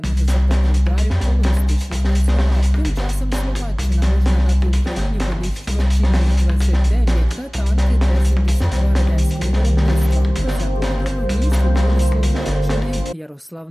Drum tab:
HH |xxx-x-x-x-x-x-xx|x-x-o-x-x-x-x-x-|xxx-x-x-x-x-x-xx|x-x-o-x-x-x-x-x-|
SD |--o-oo---oo-o---|-o-ooo---o--o---|--o-oo---oo-o---|-o-ooo---o--o---|
BD |o------oo----o--|o------oo-----o-|o------oo----o--|o------oo-----o-|

HH |xxx-x-x-x-x-x-xx|x-x-o-x-x-x-x-x-|xxx-x-x-x-x-x-xx|
SD |--o-oo---oo-o---|-o-ooo---o--o---|--o-oo---oo-o---|
BD |o------oo----o--|o------oo-----o-|o------oo----o--|